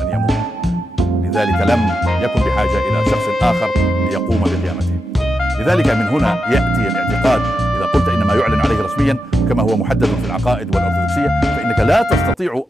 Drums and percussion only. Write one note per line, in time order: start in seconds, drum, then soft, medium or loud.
0.28 kick medium
0.28 snare loud
0.28 closed hi-hat medium
0.63 kick medium
0.63 closed hi-hat medium
0.98 kick loud
0.98 closed hi-hat medium
1.33 closed hi-hat medium
1.68 snare loud
1.68 closed hi-hat medium
1.87 snare soft
2.02 closed hi-hat medium
2.37 kick loud
2.37 closed hi-hat medium
2.72 closed hi-hat medium
3.06 kick medium
3.06 snare loud
3.06 closed hi-hat medium
3.41 kick medium
3.41 closed hi-hat medium
3.76 kick loud
3.76 closed hi-hat medium
4.11 closed hi-hat medium
4.30 snare soft
4.45 snare loud
4.45 closed hi-hat medium
4.65 snare soft
4.81 closed hi-hat medium
5.15 kick loud
5.15 closed hi-hat medium
5.50 closed hi-hat medium
5.84 kick medium
5.84 snare loud
5.84 closed hi-hat medium
6.19 kick medium
6.19 closed hi-hat medium
6.55 kick loud
6.55 closed hi-hat medium
6.89 closed hi-hat medium
7.09 snare soft
7.24 snare loud
7.24 closed hi-hat medium
7.43 snare soft
7.59 closed hi-hat medium
7.94 kick loud
7.94 closed hi-hat medium
8.29 closed hi-hat medium
8.63 kick medium
8.63 snare loud
8.63 closed hi-hat medium
8.99 kick medium
8.99 closed hi-hat medium
9.33 kick loud
9.33 closed hi-hat medium
9.68 closed hi-hat medium
10.03 snare loud
10.03 closed hi-hat medium
10.22 snare soft
10.38 closed hi-hat medium
10.73 kick loud
10.73 closed hi-hat medium
11.08 closed hi-hat medium
11.42 kick medium
11.42 snare loud
11.42 closed hi-hat medium
11.77 kick medium
11.77 closed hi-hat medium
12.12 kick loud
12.12 closed hi-hat medium